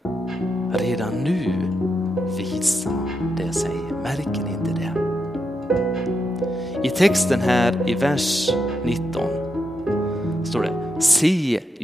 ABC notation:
X:1
M:4/4
L:1/8
Q:1/4=86
K:Bmix
V:1 name="Felt piano"
z8 | z6 G2 | B3 c d c3 | B2 c2 G2 F2 |]
V:2 name="Felt piano" clef=bass
B,,, F, B D F,, F, B D | C,, E, G C G,, E,2 C | B,,, F, B D F,, F, B D | C,, E, G E G,, E, G E |]